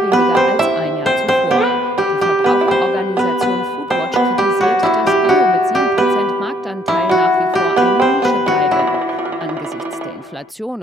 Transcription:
0.00 0.11 F#3 medium
0.00 0.81 E4 medium
0.00 1.72 G4 medium
0.12 0.33 B3 medium
0.12 0.43 B4 medium
0.35 0.57 C4 medium
0.35 1.05 C5 medium
0.59 1.02 E4 medium
0.59 2.08 E5 medium
1.06 1.27 C4 medium
1.06 1.28 C5 medium
1.28 1.50 C4 medium
1.28 1.57 C5 medium
1.51 1.95 B3 medium
1.51 2.46 B4 medium
1.98 2.20 G3 medium
1.98 2.21 G4 medium
2.21 2.44 G3 medium
2.21 4.25 G4 medium
2.44 2.61 B3 medium
2.44 2.77 B4 medium
2.61 2.68 E4 soft
2.68 3.14 C4 medium
2.68 2.97 C5 medium
2.97 3.19 B4 medium
3.17 3.40 B3 medium
3.17 3.42 B4 medium
3.41 3.86 B3 soft
3.41 3.96 B4 medium
3.90 4.13 C4 medium
3.90 4.19 C5 medium
4.13 4.37 B3 medium
4.13 5.91 B4 medium
4.38 4.60 G3 soft
4.38 4.67 G4 medium
4.61 4.84 F#3 medium
4.61 5.13 F#4 medium
4.83 5.06 E3 medium
4.83 6.88 E4 medium
5.07 5.22 G3 medium
5.07 5.35 G4 medium
5.25 5.30 G3 soft
5.29 5.72 F#3 soft
5.29 5.81 F#4 medium
5.75 5.97 G3 medium
5.75 7.17 G4 medium
5.98 6.61 B3 medium
5.98 7.76 B4 medium
6.88 7.09 E3 medium
6.88 8.71 E4 medium
7.09 7.52 F#3 medium
7.09 7.61 F#4 medium
7.54 7.75 G3 medium
7.54 8.54 G4 medium
7.76 7.98 B3 medium
7.76 8.08 B4 medium
8.00 8.22 C4 medium
8.00 8.31 C5 medium
8.22 8.45 B3 medium
8.22 10.02 B4 medium
8.46 8.69 F#3 medium
8.46 10.51 F#4 medium
8.71 8.78 E3 soft
8.71 9.22 E4 soft
8.79 8.86 E3 soft
8.87 8.93 E3 soft
8.94 9.00 E3 soft
9.01 9.08 E3 soft
9.09 9.16 E3 soft
9.19 9.24 E3 soft
9.19 9.36 F4 soft
9.25 9.31 E3 soft
9.32 9.40 E3 soft
9.32 9.51 E4 soft
9.41 9.48 E3 soft
9.49 9.56 E3 soft
9.49 9.64 F4 soft
9.57 9.63 E3 soft
9.64 9.71 E3 soft
9.64 10.51 E4 soft
9.72 9.79 E3 soft
9.80 9.84 E3 soft
9.85 9.91 E3 soft
9.93 10.00 E3 soft
10.01 10.09 E3 soft

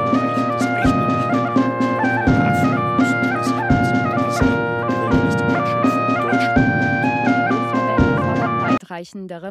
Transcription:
0.00 8.78 A#2 medium
0.00 0.15 D5 medium
0.13 0.50 D#5 medium
0.13 snare loud
0.37 snare medium
0.50 0.61 D5 medium
0.61 0.82 F5 medium
0.61 snare medium
0.82 1.29 D#5 loud
0.82 0.86 G5 loud
0.82 concert bass drum medium
0.82 snare loud
1.08 snare medium
1.21 snare soft
1.29 1.45 D5 medium
1.29 1.33 F5 medium
1.29 snare medium
1.45 1.57 D5 medium
1.45 1.48 F5 medium
1.56 1.99 C5 loud
1.56 snare loud
1.80 snare medium
1.99 2.03 A5 medium
2.03 2.17 G5 medium
2.03 snare medium
2.17 2.28 G5 medium
2.17 2.20 A5 medium
2.27 2.64 F5 loud
2.27 concert bass drum medium
2.27 snare loud
2.63 2.72 D#5 medium
2.63 snare medium
2.72 2.76 F5 loud
2.76 3.00 D5 loud
2.98 3.31 F5 loud
2.98 snare loud
3.22 snare medium
3.31 3.46 D#5 medium
3.31 3.35 G5 medium
3.46 3.58 D5 medium
3.46 snare medium
3.58 3.62 A5 medium
3.62 3.69 G5 medium
3.69 4.05 F5 loud
3.69 concert bass drum medium
3.69 snare loud
3.93 snare medium
4.05 4.13 D#5 medium
4.05 snare soft
4.13 4.36 D5 medium
4.13 4.17 F5 medium
4.17 snare medium
4.29 snare soft
4.36 4.83 A#4 loud
4.36 4.40 F5 loud
4.41 concert bass drum medium
4.41 snare loud
4.83 4.88 D5 medium
4.88 5.08 C5 medium
4.88 snare medium
5.08 5.55 A#4 medium
5.08 5.11 D5 medium
5.12 concert bass drum medium
5.12 snare loud
5.48 snare medium
5.55 5.59 F5 loud
5.59 5.83 D5 loud
5.83 6.16 D#5 loud
5.83 snare loud
6.08 snare medium
6.16 6.28 D5 medium
6.16 6.19 F5 medium
6.28 6.56 F5 loud
6.28 6.32 G5 loud
6.32 snare medium
6.56 7.03 G5 loud
6.56 concert bass drum medium
6.56 snare loud
6.81 snare medium
6.92 snare soft
7.03 7.27 G#5 loud
7.03 snare medium
7.15 snare soft
7.27 7.47 F5 loud
7.27 snare loud
7.47 7.74 D5 loud
7.47 7.50 G5 loud
7.47 snare medium
7.74 7.98 C5 loud
7.74 snare medium
7.98 8.18 A#4 loud
7.98 concert bass drum medium
7.98 snare loud
8.18 8.42 C5 medium
8.18 8.22 D5 medium
8.22 snare soft
8.34 snare medium
8.42 8.46 F5 medium
8.46 8.64 D5 medium
8.58 snare soft
8.64 8.68 F5 loud
8.68 8.78 D#5 loud
8.68 snare medium

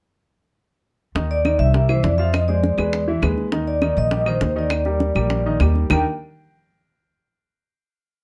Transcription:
1.15 1.56 D#2 medium
1.15 1.39 D#3 medium
1.15 1.40 D#4 medium
1.15 1.40 D#5 medium
1.15 high bongo medium
1.31 1.58 D5 medium
1.45 1.69 D#3 medium
1.45 1.69 D#4 medium
1.45 1.69 D#5 medium
1.45 high bongo medium
1.45 claves medium
1.59 2.00 C2 medium
1.59 1.87 E5 loud
1.74 1.86 G3 medium
1.74 1.86 G4 medium
1.74 1.87 A#4 medium
1.74 high bongo medium
1.89 2.13 E3 medium
1.89 2.14 E4 medium
1.89 2.04 C5 medium
1.89 2.14 E5 medium
1.89 claves medium
2.03 2.72 F2 medium
2.03 2.19 D5 medium
2.03 high bongo medium
2.03 low bongo medium
2.18 2.43 F3 medium
2.18 2.43 F4 medium
2.18 2.32 E5 medium
2.18 2.43 F5 medium
2.33 2.47 D#5 medium
2.33 high bongo medium
2.33 claves medium
2.48 2.73 G#3 medium
2.48 2.73 G#4 medium
2.48 2.73 C5 medium
2.48 3.03 D5 medium
2.48 high bongo soft
2.63 high bongo medium
2.78 3.19 E2 medium
2.78 3.02 G#3 medium
2.78 3.03 G#4 medium
2.78 3.03 B4 medium
2.78 high bongo soft
2.78 claves medium
2.93 high bongo medium
3.08 3.20 E3 medium
3.08 3.20 E4 medium
3.08 3.20 E5 medium
3.22 3.91 D#2 medium
3.22 3.47 G#3 medium
3.22 3.47 G#4 medium
3.22 3.47 B4 medium
3.22 high bongo medium
3.22 low bongo medium
3.22 claves medium
3.38 high bongo soft
3.52 3.76 D#3 medium
3.52 3.77 D#4 medium
3.52 3.77 D#5 medium
3.52 high bongo medium
3.68 3.95 D5 medium
3.82 4.06 D#3 medium
3.82 4.06 D#4 medium
3.82 4.06 D#5 medium
3.82 high bongo medium
3.82 claves medium
3.97 4.38 A#1 medium
3.97 4.25 D#5 loud
4.11 4.23 G3 medium
4.11 4.24 G4 medium
4.11 4.24 A#4 medium
4.11 high bongo medium
4.26 4.50 D#3 medium
4.26 4.51 D#4 medium
4.26 4.58 C5 medium
4.26 4.51 D#5 medium
4.26 claves medium
4.41 5.10 D#2 medium
4.41 high bongo medium
4.41 low bongo medium
4.56 4.80 D#3 medium
4.56 4.80 D#4 medium
4.56 5.58 D5 medium
4.56 4.81 D#5 medium
4.70 high bongo medium
4.70 claves medium
4.85 5.10 G3 medium
4.85 5.10 G4 medium
4.85 5.10 A#4 medium
4.85 high bongo soft
5.00 high bongo medium
5.15 5.57 A#1 medium
5.15 5.40 G3 medium
5.15 5.40 G4 medium
5.15 5.40 A#4 medium
5.15 high bongo soft
5.15 claves medium
5.30 high bongo medium
5.46 5.58 D#3 medium
5.46 5.58 D#4 medium
5.46 5.58 D#5 medium
5.60 5.86 D#2 medium
5.60 5.85 G3 medium
5.60 5.85 G4 medium
5.60 5.85 A#4 medium
5.60 high bongo medium
5.60 low bongo medium
5.60 claves medium
5.75 high bongo soft
5.90 6.04 D#2 medium
5.90 6.04 D#3 medium
5.90 6.04 A#3 medium
5.90 6.04 D4 medium
5.90 6.04 D#4 medium
5.90 6.04 G4 medium
5.90 6.04 A#4 loud
5.90 6.04 G5 medium
5.90 low bongo medium
5.90 claves loud

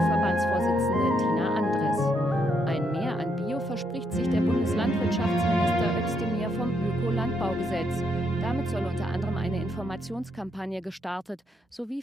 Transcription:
0.00 0.95 F2 medium
0.00 0.95 F3 medium
0.00 0.58 G#3 medium
0.00 0.66 C4 soft
0.00 0.14 C5 soft
0.00 1.93 C5 medium
0.00 0.58 G#5 loud
0.00 0.61 G#5 medium
0.00 0.41 C6 medium
0.07 0.23 F4 soft
0.16 0.49 C5 soft
0.24 0.58 F4 soft
0.33 0.95 F5 soft
0.42 1.45 C6 medium
0.50 1.19 C5 soft
0.58 0.93 A#3 medium
0.58 0.95 F4 soft
0.58 0.95 A#5 medium
0.58 0.92 A#5 medium
0.68 0.84 C4 soft
0.76 0.95 C3 soft
0.85 1.99 C4 soft
0.93 1.99 G#2 medium
0.93 1.97 G#3 medium
0.93 1.11 C4 medium
0.93 0.99 C6 medium
0.93 1.12 C6 medium
1.03 1.71 G#3 soft
1.11 1.63 A#3 medium
1.11 1.62 D#4 soft
1.11 1.62 A#5 medium
1.20 1.99 C5 soft
1.28 1.53 G#4 soft
1.37 1.99 D#5 soft
1.46 1.99 C6 soft
1.55 2.33 G#4 soft
1.63 1.97 G#3 medium
1.63 1.99 D#4 soft
1.63 1.96 G#5 medium
1.72 1.88 G#3 soft
1.81 1.99 D#3 soft
1.89 2.05 G#3 soft
1.97 2.31 C#3 soft
1.97 2.34 C#3 soft
1.97 2.15 C#3 medium
1.97 2.15 C#5 medium
1.97 2.66 C#5 soft
1.97 2.14 C#5 medium
2.06 2.33 G#3 soft
2.13 2.32 D#3 soft
2.13 2.33 F4 soft
2.13 2.32 D#5 soft
2.13 2.33 D#5 medium
2.23 2.57 C#5 soft
2.31 2.69 A#2 soft
2.31 2.66 A#2 soft
2.31 2.49 G3 soft
2.31 2.49 G5 medium
2.31 2.51 G5 medium
2.41 2.75 A#3 soft
2.48 2.67 F3 soft
2.48 2.84 G4 soft
2.48 2.67 F5 soft
2.48 2.69 F5 medium
2.58 2.93 C#5 soft
2.67 3.05 C3 soft
2.67 2.94 E3 soft
2.67 3.05 A#4 soft
2.67 2.74 E5 soft
2.67 2.97 E5 soft
2.76 3.05 A#3 soft
2.86 3.05 G4 soft
2.94 2.99 G3 soft
2.94 3.05 C#5 soft
2.94 3.03 G5 soft
2.94 3.04 G5 soft
3.03 4.10 F3 soft
3.03 3.94 F3 soft
3.03 3.75 F3 soft
3.03 3.36 G#4 soft
3.03 3.75 F5 soft
3.03 3.74 F5 soft
3.12 3.83 F4 soft
3.22 3.75 C5 soft
3.31 4.47 G#4 soft
3.39 3.47 G#4 soft
3.39 3.66 F5 soft
3.49 5.22 C6 soft
3.57 3.65 C5 soft
3.57 5.22 G#5 soft
3.67 4.64 F5 soft
3.73 3.94 A#4 soft
3.73 5.01 C5 soft
3.85 4.01 F4 soft
3.92 5.22 G#3 soft
3.92 4.11 G#4 soft
4.02 4.28 F4 soft
4.11 4.19 F2 soft
4.11 5.20 F3 soft
4.11 4.45 F3 soft
4.11 4.28 G#3 soft
4.11 4.62 C4 medium
4.11 4.29 F4 soft
4.11 4.28 C5 soft
4.29 4.37 F2 soft
4.29 4.46 G#3 soft
4.29 5.38 F4 soft
4.29 4.46 F4 soft
4.29 4.47 C5 soft
4.47 4.55 F2 soft
4.47 4.64 G#3 soft
4.47 4.84 G#3 soft
4.47 4.63 F4 soft
4.47 4.82 G#4 soft
4.47 4.65 C5 soft
4.65 4.73 F2 soft
4.65 4.82 G#3 soft
4.65 4.84 C#4 soft
4.65 4.82 F4 soft
4.65 4.83 C5 soft
4.65 5.78 F5 soft
4.83 4.91 F2 soft
4.83 5.21 G3 soft
4.83 5.01 G#3 soft
4.83 5.20 D#4 medium
4.83 5.01 F4 soft
4.83 5.22 G#4 soft
4.83 5.01 C5 soft
5.02 5.10 F2 soft
5.02 5.20 G#3 soft
5.02 5.19 F4 soft
5.02 5.22 C5 soft
5.02 5.20 C5 soft
5.20 5.29 F2 soft
5.20 6.40 F3 soft
5.20 5.58 F3 medium
5.20 5.38 A#3 soft
5.20 5.38 F4 soft
5.20 6.19 F4 medium
5.20 5.39 C#5 soft
5.39 5.48 F2 soft
5.39 5.58 A#3 soft
5.39 5.58 F4 soft
5.39 5.59 C#5 soft
5.59 5.67 F2 soft
5.59 5.98 D#3 soft
5.59 5.77 A#3 soft
5.59 5.78 F4 soft
5.59 5.98 A#4 soft
5.59 5.78 C#5 soft
5.78 5.87 F2 soft
5.78 5.98 A#3 soft
5.78 5.98 F4 soft
5.78 5.98 C#5 soft
5.78 6.68 F5 soft
5.99 6.07 F2 soft
5.99 6.20 C#3 soft
5.99 6.20 A#3 soft
5.99 6.20 F4 soft
5.99 6.43 A#4 soft
5.99 6.19 C#5 soft
6.20 6.28 F2 soft
6.20 6.41 A#3 soft
6.20 6.40 F4 soft
6.20 6.41 C#5 soft
6.20 6.43 C#5 soft
6.41 9.69 F1 soft
6.41 9.69 F2 soft
6.41 10.24 F3 soft
6.41 9.69 G#3 soft
6.41 9.69 F4 soft
6.41 9.68 C5 soft
6.49 9.94 G#3 soft
6.56 10.01 F4 soft
6.63 10.08 C5 soft
6.69 10.14 F5 soft

